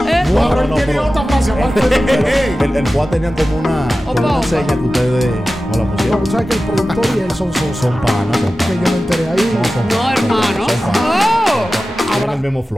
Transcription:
Already playing: analog synth pad G#3 A#3 C4
0.00 synth pluck A#3 C4 D#4 G#4
0.12 sub bass A#1, kick
0.25 sub bass C2, snare
0.51 synth pluck A#3 C4 D#4 G#4, kick
0.78 kick, snare
1.04 sub bass G#1
1.30 sub bass C2, snare
1.56 sub bass G1
1.82 sub bass G#1, synth pluck A#3 C4 D#4 G#4, kick, snare
1.95 synth pluck A#3 C4 D#4 G#4
2.21 sub bass A#1, kick
2.34 sub bass G#1, snare
2.60 synth pluck A#3 C4 D#4 G#4, kick
2.86 sub bass G#2, kick, snare
3.13 kick
3.26 sub bass G#1
3.39 sub bass G#1, snare
3.65 sub bass D#1, analog synth pad F3 G3 D#4, synth pluck A#3 D#4 F4 G4
3.91 kick, snare, closed hi-hat
4.17 synth pluck A#3 D#4 F4 A#4, closed hi-hat
4.30 sub bass D#1, kick
4.43 sub bass F1, snare, closed hi-hat
4.69 synth pluck A#3 D#4 F4 G4, kick, closed hi-hat
4.95 kick, snare, closed hi-hat
5.21 sub bass G1, closed hi-hat
5.47 sub bass D#1, snare, closed hi-hat
5.73 sub bass B1, closed hi-hat
5.99 sub bass C2, analog synth pad C3 D#4, synth pluck G3 C4 D#4 G4, kick, snare, closed hi-hat
6.12 synth pluck G3 C4 D#4 G4
6.26 closed hi-hat
6.39 sub bass A#1, kick
6.51 sub bass C2, snare, closed hi-hat
6.78 synth pluck G3 C4 D#4 G4, kick, closed hi-hat
7.04 sub bass C3, kick, snare, closed hi-hat
7.30 kick, closed hi-hat
7.43 sub bass C2
7.56 sub bass C2, snare, closed hi-hat
7.82 sub bass G1, closed hi-hat
8.08 sub bass G#1, analog synth pad C3 G#3 A#3, synth pluck A#3 C4 D#4 G#4, kick, snare, closed hi-hat, riser
8.34 synth pluck A#3 C4 D#4 G#4, snare, closed hi-hat
8.47 sub bass A#1, kick
8.60 sub bass C2, snare, closed hi-hat
8.86 synth pluck A#3 C4 D#4 G#4, kick, snare, closed hi-hat
9.12 kick, snare, closed hi-hat
9.38 sub bass G#1, snare, closed hi-hat
9.65 sub bass C2, snare, closed hi-hat
9.91 sub bass G1, snare, closed hi-hat
10.17 sub bass G#1, synth pluck A#3 C4 D#4 G#4, kick, snare, closed hi-hat
10.29 synth pluck A#3 C4 D#4 G#4
10.43 snare, closed hi-hat
10.56 sub bass A#1, kick
10.69 sub bass G#1, snare, closed hi-hat
10.95 synth pluck A#3 C4 D#4 G#4, kick, snare, closed hi-hat
11.21 sub bass G#2, kick, snare, closed hi-hat
11.47 kick, snare, closed hi-hat
11.60 sub bass G#1
11.73 sub bass G#1, snare, closed hi-hat
11.99 sub bass D#1, analog synth pad F3 G3 D#4, synth pluck A#3 D#4 F4 G4, snare, closed hi-hat
12.12 snare

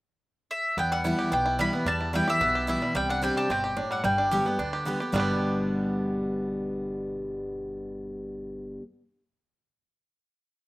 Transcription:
0.51 mandolin E5
0.77 upright bass E2, steel-string acoustic guitar E2, five-string banjo B3, mandolin G5
0.92 five-string banjo G3, mandolin F#5
1.04 steel-string acoustic guitar E3 G3 B3 E4, five-string banjo E4
1.19 five-string banjo G4
1.32 upright bass B1, steel-string acoustic guitar B2, five-string banjo B3, mandolin G5
1.46 five-string banjo E4
1.59 steel-string acoustic guitar E3 G3 B3 E4, five-string banjo G3, mandolin B5
1.73 five-string banjo B3, steel-string acoustic guitar B3 E4
1.85 upright bass E2, steel-string acoustic guitar E2, five-string banjo G3, mandolin A5
2.01 five-string banjo E4
2.13 steel-string acoustic guitar E3 G3 B3 E4, five-string banjo G3, mandolin G5
2.27 steel-string acoustic guitar B3 E4, five-string banjo G4, mandolin E5
2.41 upright bass B1, steel-string acoustic guitar B2, five-string banjo B3
2.55 five-string banjo G4
2.67 steel-string acoustic guitar E3 G3 B3 E4, five-string banjo E4, mandolin E5
2.82 five-string banjo G3, steel-string acoustic guitar B3 E4
2.94 upright bass C2, steel-string acoustic guitar C3, five-string banjo G3, mandolin G5
3.09 five-string banjo D4, mandolin F#5
3.22 steel-string acoustic guitar G3 C4 D4 G4, five-string banjo G3, mandolin G5
3.37 five-string banjo G4, mandolin A5
3.49 upright bass G1, steel-string acoustic guitar B2, five-string banjo C4, mandolin G5
3.64 five-string banjo G4
3.77 steel-string acoustic guitar A2, five-string banjo D4
3.91 five-string banjo G3, mandolin F#5
4.04 upright bass G1, steel-string acoustic guitar G2, five-string banjo G3, mandolin G5
4.18 five-string banjo D4
4.31 steel-string acoustic guitar D3 G3 B3 G4, five-string banjo G4
4.46 five-string banjo B3, steel-string acoustic guitar B3 G4
4.59 upright bass D2, steel-string acoustic guitar D3, five-string banjo D4
4.73 five-string banjo G4
4.85 steel-string acoustic guitar D3 G3 B3 G4, five-string banjo B3
5.00 steel-string acoustic guitar B3 G4, five-string banjo G4
5.12 upright bass G1, steel-string acoustic guitar G2 B2 D3 G3 B3 G4, five-string banjo G3 B3
5.18 five-string banjo D4 G4

